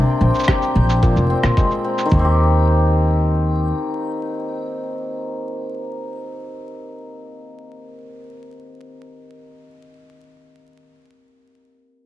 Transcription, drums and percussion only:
0.35 shaker soft
0.39 shaker soft
0.43 shaker soft
0.48 kick medium
0.48 cross-stick medium
0.48 shaker soft
0.62 shaker soft
0.89 shaker medium
1.03 kick medium
1.03 shaker soft
1.17 shaker soft
1.43 cross-stick medium
1.43 shaker soft
1.57 kick medium
1.57 shaker soft
1.71 shaker soft
1.98 shaker medium
2.12 kick medium

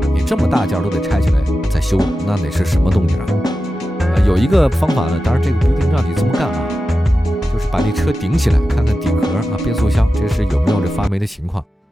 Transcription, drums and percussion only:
0.02 closed hi-hat medium
0.02 cabasa soft
0.19 closed hi-hat loud
0.39 closed hi-hat medium
0.39 cabasa medium
0.55 snare loud
0.55 closed hi-hat medium
0.55 cabasa medium
0.74 closed hi-hat medium
0.74 cabasa soft
0.91 closed hi-hat medium
1.10 closed hi-hat medium
1.10 cabasa medium
1.26 kick loud
1.26 closed hi-hat medium
1.26 cabasa medium
1.46 closed hi-hat medium
1.46 cabasa soft
1.63 closed hi-hat medium
1.83 closed hi-hat medium
1.83 cabasa medium
1.99 snare loud
1.99 closed hi-hat medium
1.99 cabasa medium
2.19 closed hi-hat medium
2.19 cabasa soft
2.37 closed hi-hat loud
2.55 closed hi-hat medium
2.55 cabasa medium
2.72 kick loud
2.72 closed hi-hat medium
2.72 cabasa medium
2.91 closed hi-hat medium
2.91 cabasa soft
3.08 closed hi-hat medium
3.27 closed hi-hat soft
3.27 cabasa medium
3.45 snare loud
3.45 closed hi-hat medium
3.45 cabasa medium
3.64 closed hi-hat medium
3.64 cabasa soft
3.80 closed hi-hat loud
4.00 closed hi-hat medium
4.00 cabasa medium
4.16 kick loud
4.16 closed hi-hat medium
4.16 cabasa medium
4.36 closed hi-hat medium
4.36 cabasa soft
4.53 kick medium
4.53 closed hi-hat medium
4.72 closed hi-hat medium
4.72 cabasa medium
4.88 snare loud
4.88 closed hi-hat medium
4.88 cabasa medium
5.08 closed hi-hat medium
5.08 cabasa soft
5.25 closed hi-hat medium
5.44 closed hi-hat medium
5.44 cabasa medium
5.61 kick loud
5.61 closed hi-hat medium
5.61 cabasa medium
5.81 closed hi-hat medium
5.81 cabasa medium
5.97 closed hi-hat medium
6.17 closed hi-hat medium
6.17 cabasa medium
6.34 snare loud
6.34 closed hi-hat medium
6.34 cabasa medium
6.53 closed hi-hat medium
6.53 cabasa soft
6.70 closed hi-hat medium
6.88 closed hi-hat medium
6.88 cabasa medium
7.06 kick loud
7.06 closed hi-hat medium
7.06 cabasa medium
7.25 closed hi-hat medium
7.25 cabasa soft
7.42 closed hi-hat loud
7.62 closed hi-hat medium
7.62 cabasa medium
7.78 snare loud
7.78 closed hi-hat medium
7.78 cabasa medium
7.97 closed hi-hat medium
7.97 cabasa soft
8.14 closed hi-hat medium
8.33 closed hi-hat medium
8.33 cabasa medium
8.50 kick loud
8.50 closed hi-hat medium
8.50 cabasa medium
8.70 closed hi-hat medium
8.70 cabasa soft
8.87 closed hi-hat medium
9.06 closed hi-hat medium
9.06 cabasa medium
9.23 snare loud
9.23 closed hi-hat medium
9.23 cabasa medium
9.42 closed hi-hat medium
9.42 cabasa medium
9.58 closed hi-hat loud
9.78 closed hi-hat medium
9.78 cabasa medium
9.95 kick loud
9.95 closed hi-hat medium
9.95 cabasa medium
10.14 closed hi-hat medium
10.14 cabasa soft
10.31 kick medium
10.31 closed hi-hat medium
10.50 closed hi-hat medium
10.50 cabasa medium
10.67 snare loud
10.67 closed hi-hat medium
10.67 cabasa medium
10.86 closed hi-hat medium
10.86 cabasa soft
11.03 closed hi-hat loud

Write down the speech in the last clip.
你这么大件都得拆起来再修，那得是什么动静啊？呃，有一个方法呢，当然这个不一定让你这么干啊。就是把那车顶起来，看看底壳啊、变速箱，这是有没有这发霉的情况。